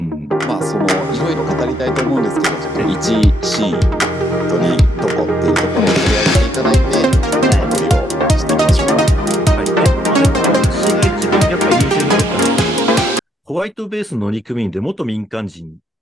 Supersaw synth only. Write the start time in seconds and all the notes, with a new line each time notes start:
6.35 A#3 D#4 F4 G4 C#5
6.65 A#3 D#4 F4 G4 C#5
6.93 A#3 D#4 F4 G4 C#5
7.13 A#3 D#4 F4 G4 C5
7.32 A#3 D#4 F4 G4 D#5
7.62 A#3 D#4 F4 G4 F5
7.91 A#3 D#4 F4 G4 C#5
8.20 A#3 D#4 F4 G4 C#5
8.49 A#3 D#4 F4 G4 C#5
8.69 A#3 D#4 F4 G4 C5
8.88 A#3 D#4 F4 G4 D#5
9.18 G#3 D#4 F4 G4 D#5
9.47 G#3 D#4 F4 G4 A#4
9.77 G#3 D#4 F4 G4 A#4
10.05 G#3 D#4 F4 G4 A#4
10.25 G#3 D#4 F4 G4 A#4
10.44 G#3 D#4 F4 G4 C5
10.74 G#3 D#4 F4 G4 D#5
11.02 G#3 D#4 F4 G4 A#4
11.32 G#3 D#4 F4 G4 A#4
11.61 G#3 D#4 F4 G4 A#4
11.80 G#3 D#4 F4 G4 A#4
12.10 G#3 D#4 F4 G4 C5
12.39 A#3 C#4 F4 G#4 A#4
12.58 A#3 C#4 F4 G#4 C5
12.88 A#3 C#4 F4 G#4 C5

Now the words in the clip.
うんんまあ、その、いろいろ語りたいと思うんですけど、ちょっと一シーン、取り、はいどこっていうところを取り上げていただいて、ちょっと深掘りをしていきましょうか。はい。え、まあ、えっと、はい私が一番やっぱり印象に残ったのは、その、ホワイトベースの乗組員で元民間人